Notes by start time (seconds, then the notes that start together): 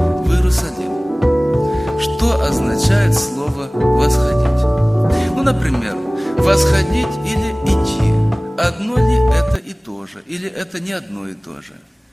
Already playing: E2 G3 B3 D4
0.00 F#4
0.12 muted upright bass stroke
0.26 B1
0.58 cajon slap
0.77 C#4 F#4
0.90 D4 G4
1.09 B3 E4
1.20 D2 F#3 A3 B4 B5, cajon bass
1.25 C#4 E4
1.54 A4 A5, cajon bass
1.73 D2
1.87 cajon slap
2.19 C#2
2.46 C#3 G3
2.51 C#2 B3 C#4, cajon slap
2.56 E4
2.70 muted upright bass stroke
2.83 A1, cajon bass
3.16 cajon slap
3.47 cajon bass, cajon slap
3.73 B2 A3
3.78 B1 B3 D4 A4 A5, cajon slap
3.83 F#4
4.13 D5 D6, cajon slap
4.31 B1
4.44 C#4 F#4, cajon slap
4.63 E4 A4
4.77 A1
4.94 C#4 F#4
5.04 E2 G3
5.09 E2 B3 D4, cajon slap
5.14 F#4
5.28 muted upright bass stroke
5.42 B1
5.74 cajon slap
5.92 C#4 F#4
6.06 D4 G4
6.25 B3 E4
6.36 D2 F#3 A3 B4 B5, cajon bass
6.41 C#4 E4
6.70 A4 A5, cajon bass
6.90 D2
7.03 cajon slap
7.36 C#2
7.62 C#3 G3
7.67 C#2 B3 C#4, cajon slap
7.72 E4
7.87 muted upright bass stroke
7.99 A1, cajon bass
8.32 cajon slap
8.63 cajon bass
8.96 B1 A4 A5, cajon bass
9.28 D5 D6, cajon bass
9.48 B1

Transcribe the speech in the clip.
в Иерусалим. Что означает слово «восходить»? Ну, например, восходить или идти. Одно ли это и то же, или это не одно и то же?